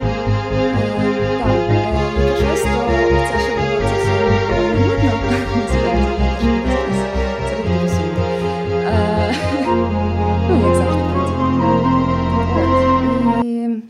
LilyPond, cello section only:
\new Staff \with { instrumentName = "Cello section" } { \time 4/4 \key f \minor \tempo 4 = 126 bes8 c'8 c'8 bes8 c'4 c'8 ees'8 | f'4 g'8 aes'8 bes'4. aes'8 | g'4. f'8 des'4 r4 | bes8 aes8 aes8 bes8 c'8 g4. |
f2. r4 | f,1~ | f,1 | }